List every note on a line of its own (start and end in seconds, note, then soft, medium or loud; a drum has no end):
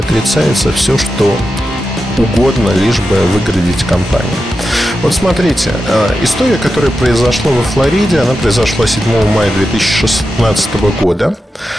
0.01 0.18 C2 loud
0.01 0.20 C3 medium
0.01 0.20 G3 medium
0.01 0.20 C4 loud
0.01 kick loud
0.01 crash loud
0.01 crash medium
0.20 0.37 C2 loud
0.20 0.39 C3 medium
0.20 0.39 G3 medium
0.20 crash medium
0.40 0.56 G2 medium
0.40 0.58 C3 medium
0.40 0.58 G3 medium
0.40 0.60 C4 loud
0.40 snare loud
0.40 crash medium
0.60 0.77 C2 medium
0.60 0.78 C3 medium
0.60 0.78 G3 medium
0.60 0.80 C4 loud
0.60 kick medium
0.60 crash medium
0.80 0.96 C2 medium
0.80 0.97 C3 medium
0.80 0.98 G3 medium
0.80 1.19 C4 loud
0.80 kick loud
0.80 crash medium
1.00 1.16 C2 medium
1.00 1.17 C3 medium
1.00 1.17 G3 medium
1.00 kick medium
1.00 crash medium
1.19 1.37 C3 medium
1.19 1.36 C3 medium
1.19 1.37 G3 loud
1.19 1.38 C4 loud
1.19 snare loud
1.19 crash medium
1.38 1.55 C2 loud
1.38 1.56 C3 medium
1.38 1.56 G3 medium
1.38 1.58 C4 medium
1.38 kick medium
1.38 crash medium
1.58 1.77 C3 medium
1.58 1.75 C3 loud
1.58 1.77 G3 loud
1.58 1.77 C4 loud
1.58 kick loud
1.58 crash medium
1.78 1.94 C2 medium
1.78 1.96 C3 medium
1.78 1.96 G3 medium
1.78 crash medium
1.97 2.14 C2 medium
1.97 2.15 C3 medium
1.97 2.16 G3 medium
1.97 2.17 C4 medium
1.97 snare loud
1.97 crash medium
2.17 2.34 C2 medium
2.17 2.35 C3 medium
2.17 2.35 G3 medium
2.17 2.37 C4 medium
2.17 kick medium
2.17 crash medium
2.36 2.53 C2 medium
2.36 2.54 C3 medium
2.36 2.54 G3 medium
2.36 2.75 C4 loud
2.36 kick loud
2.36 crash medium
2.56 2.72 C2 medium
2.56 2.74 C3 medium
2.56 2.74 G3 medium
2.56 kick medium
2.56 crash medium
2.76 2.92 G2 medium
2.76 2.94 C3 medium
2.76 2.94 G3 loud
2.76 2.95 C4 loud
2.76 snare loud
2.76 crash medium
2.95 3.11 A#1 loud
2.95 3.13 A#2 medium
2.95 3.13 F3 medium
2.95 3.14 A#3 medium
2.95 kick loud
2.95 crash loud
3.14 3.31 A#1 loud
3.14 3.32 A#2 medium
3.14 3.32 F3 medium
3.14 3.33 A#3 medium
3.14 crash medium
3.33 3.51 A#1 loud
3.33 3.52 A#2 medium
3.33 3.52 F3 medium
3.33 crash medium
3.54 3.71 F2 medium
3.54 3.72 A#2 medium
3.54 3.72 F3 loud
3.54 3.74 A#3 loud
3.54 snare loud
3.54 crash medium
3.73 3.90 A#1 medium
3.73 3.91 A#2 medium
3.73 3.92 F3 medium
3.73 3.92 A#3 loud
3.73 kick medium
3.73 crash medium
3.93 4.09 A#1 loud
3.93 4.11 A#2 medium
3.93 4.11 F3 medium
3.93 4.31 A#3 loud
3.93 kick loud
3.93 crash medium
4.12 4.29 A#1 loud
4.12 4.30 A#2 medium
4.12 4.31 F3 medium
4.12 kick medium
4.12 crash medium
4.32 4.50 A#2 medium
4.32 4.49 A#2 loud
4.32 4.51 F3 loud
4.32 4.52 A#3 loud
4.32 snare loud
4.32 crash medium
4.51 4.68 A#1 loud
4.51 4.69 A#2 medium
4.51 4.70 F3 medium
4.51 4.70 A#3 loud
4.51 kick medium
4.51 crash medium
4.71 4.90 A#2 medium
4.71 4.88 A#2 loud
4.71 4.90 F3 medium
4.71 4.90 A#3 loud
4.71 kick loud
4.71 crash medium
4.91 5.07 A#1 medium
4.91 5.08 A#2 medium
4.91 5.08 F3 medium
4.91 crash medium
5.09 5.27 A#1 medium
5.09 5.27 A#2 medium
5.09 5.28 F3 medium
5.09 5.28 A#3 medium
5.09 snare loud
5.09 crash medium
5.29 5.47 A#1 medium
5.29 5.47 A#2 medium
5.29 5.47 F3 medium
5.29 5.48 A#3 medium
5.29 kick medium
5.29 crash medium
5.49 5.66 A#1 medium
5.49 5.67 A#2 medium
5.49 5.67 F3 medium
5.49 5.86 A#3 loud
5.49 kick loud
5.49 crash medium
5.69 5.86 A#1 medium
5.69 5.86 A#2 medium
5.69 5.87 F3 medium
5.69 kick medium
5.69 crash medium
5.88 6.05 F2 medium
5.88 6.07 A#2 loud
5.88 6.07 F3 loud
5.88 6.07 A#3 loud
5.88 snare loud
5.88 crash medium
6.07 6.25 D1 medium
6.07 6.25 D2 medium
6.07 6.26 A2 medium
6.07 6.27 D3 loud
6.07 kick loud
6.07 crash medium
6.26 6.44 D1 medium
6.26 6.46 D2 medium
6.26 6.46 A2 medium
6.26 6.47 D3 medium
6.26 crash medium
6.47 6.64 D1 medium
6.47 6.65 D2 medium
6.47 6.65 A2 medium
6.47 crash medium
6.66 6.83 A1 medium
6.66 6.85 D2 medium
6.66 6.85 A2 medium
6.66 6.85 D3 loud
6.66 snare loud
6.66 crash medium
6.86 7.03 D1 medium
6.86 7.04 D2 medium
6.86 7.04 A2 medium
6.86 7.05 D3 medium
6.86 kick medium
6.86 crash medium
7.05 7.22 D1 medium
7.05 7.23 D2 medium
7.05 7.23 A2 medium
7.05 7.44 D3 loud
7.05 kick loud
7.05 crash loud
7.25 7.42 D1 medium
7.25 7.43 D2 medium
7.25 7.43 A2 medium
7.25 kick medium
7.25 crash medium
7.44 7.62 D2 loud
7.44 7.62 D2 medium
7.44 7.63 A2 loud
7.44 7.64 D3 loud
7.44 snare loud
7.44 crash medium
7.63 7.81 D1 medium
7.63 7.81 D2 medium
7.63 7.81 A2 medium
7.63 7.84 D3 loud
7.63 kick medium
7.63 crash medium
7.82 8.02 D2 loud
7.82 8.00 D2 loud
7.82 8.02 A2 medium
7.82 8.02 D3 loud
7.82 kick loud
7.82 crash medium
8.03 8.20 D1 medium
8.03 8.21 D2 medium
8.03 8.21 A2 medium
8.03 crash medium
8.22 8.40 D1 medium
8.22 8.40 D2 medium
8.22 8.41 A2 medium
8.22 8.43 D3 loud
8.22 snare loud
8.22 crash medium
8.42 8.59 D1 medium
8.42 8.60 D2 medium
8.42 8.60 A2 medium
8.42 8.62 D3 loud
8.42 kick medium
8.42 crash medium
8.62 8.79 D1 medium
8.62 8.80 D2 medium
8.62 8.80 A2 medium
8.62 9.01 D3 loud
8.62 kick loud
8.62 crash medium
8.81 8.99 D1 medium
8.81 9.00 D2 medium
8.81 9.00 A2 medium
8.81 kick medium
8.81 crash medium
9.01 9.19 A1 medium
9.01 9.20 D2 loud
9.01 9.20 A2 loud
9.01 9.21 D3 loud
9.01 snare loud
9.01 crash medium
9.21 9.38 A#1 medium
9.21 9.40 A#2 medium
9.21 9.40 F3 medium
9.21 9.41 A#3 medium
9.21 kick loud
9.21 crash loud
9.40 9.58 D1 loud
9.40 9.59 D2 medium
9.40 9.59 A2 loud
9.40 9.60 D3 loud
9.40 crash medium
9.61 9.78 D1 medium
9.61 9.78 D2 medium
9.61 9.79 A2 medium
9.61 crash medium
9.81 9.97 A1 medium
9.81 9.98 D2 medium
9.81 9.98 A2 medium
9.81 10.00 D3 loud
9.81 snare loud
9.81 crash medium
10.00 10.16 D1 medium
10.00 10.18 D2 medium
10.00 10.18 A2 medium
10.00 10.19 D3 medium
10.00 kick medium
10.00 crash medium
10.19 10.36 D1 medium
10.19 10.37 D2 medium
10.19 10.37 A2 medium
10.19 10.58 D3 loud
10.19 kick loud
10.19 crash medium
10.38 10.55 D1 medium
10.38 10.56 D2 medium
10.38 10.56 A2 medium
10.38 kick medium
10.38 crash medium
10.58 10.76 D2 medium
10.58 10.75 D2 loud
10.58 10.77 A2 loud
10.58 10.77 D3 loud
10.58 snare loud
10.58 crash medium
10.77 10.94 F#1 medium
10.77 10.95 D2 medium
10.77 10.96 A2 medium
10.77 10.96 D3 medium
10.77 kick medium
10.77 crash medium
10.96 11.04 D2 medium
10.96 11.04 A2 loud
10.96 11.04 D3 loud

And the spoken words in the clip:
отрицается все, что угодно, лишь бы выградить компанию. Вот смотрите, э, история, которая произошла во Флориде, она произошла 7 мая 2016 года.